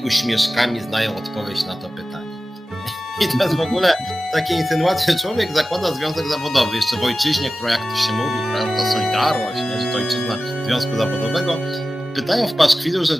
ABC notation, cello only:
X:1
M:3/4
L:1/16
Q:1/4=68
K:F#m
V:1 name="Cello" clef=bass
C,8- C,3 z | F,,2 F,,2 F,,2 F,,2 F,,2 F,,2 | F,,2 F,,2 F,,2 F,,2 F,,2 F,,2 | A,,8 B,,4 |
C,8- C,3 z |]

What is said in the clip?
uśmieszkami znają odpowiedź na to pytanie. I to jest w ogóle takie insynuacje. Człowiek zakłada związek zawodowy, jeszcze w ojczyźnie, która jak to się mówi, prawda, Solidarność, nie? że to ojczyzna związku zawodowego. Pytają w paszkwilu, że